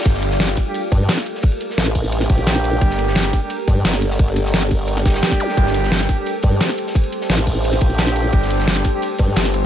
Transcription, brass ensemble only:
X:1
M:4/4
L:1/16
Q:1/4=174
K:Gm
V:1 name="Brass ensemble"
z6 z [G,DG]2 z6 z | z6 z [G,DG]8- [G,DG]- | [G,DG]6- [G,DG] [G,DG]2 z6 z | z6 z [G,DG]8- [G,DG]- |
[G,DG]6- [G,DG] [G,DG]2 z6 z | z6 z [G,DG]8- [G,DG]- | [G,DG]6- [G,DG] [G,DG]2 z6 z |]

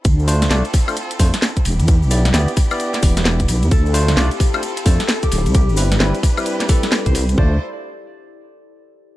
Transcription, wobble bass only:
X:1
M:4/4
L:1/16
Q:"Swing 16ths" 1/4=131
K:Ddor
V:1 name="Wobble bass" clef=bass
D,,4 C,, z4 z F,, z3 E,,, E,,- | E,, B,,,3 D,, z4 z E,,,4 B,,, E,, | D,,4 C,, z4 z F,, z3 D,,, C,,- | C,, G,,,3 G,,, z8 C,,3 |
D,,2 z12 z2 |]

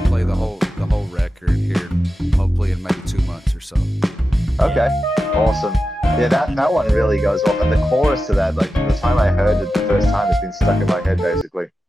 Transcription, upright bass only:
X:1
M:4/4
L:1/16
Q:1/4=105
K:Dblyd
V:1 name="Upright bass" clef=bass
F,,,3 z2 A,,,2 z3 A,,,2 z F,, z =E,,, | F,,,3 z2 A,,,2 z3 A,,,2 z C,, =A,,, C,, | D,,3 z2 E,,2 z3 E,,2 z D, z C,, | D,,3 z2 E,,2 z3 E,,2 z D, z =E,,, |
F,,,3 z2 ^G,,,2 z3 G,,,2 z F,, z =E,,, |]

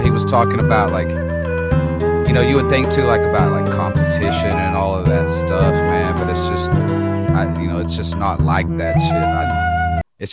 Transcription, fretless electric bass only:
X:1
M:3/4
L:1/8
Q:1/4=108
K:none
V:1 name="Fretless electric bass" clef=bass
G,,2 E,,4 | E,,2 E,,4 | G,,2 E,,4 | E,,2 E,,4 |
G,,2 E,,4 | E,, E, E,2 G,,2 |]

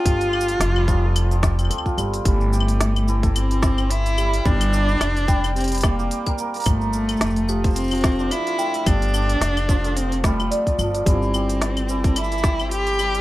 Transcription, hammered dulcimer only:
X:1
M:4/4
L:1/16
Q:"Swing 16ths" 1/4=109
K:F
V:1 name="Hammered dulcimer"
F,2 G3 G, F, A2 F, G C2 F G, z | E,2 G4 E, A2 E, G C2 E G, G, | G,2 d4 G, g2 G, d G2 B B, B, | F,2 A4 F, c2 F, A D2 F A, A, |
F,2 G4 F, A2 F, G, F, z F, F, z | E, E G4 E, A2 E, G C3 G, G, |]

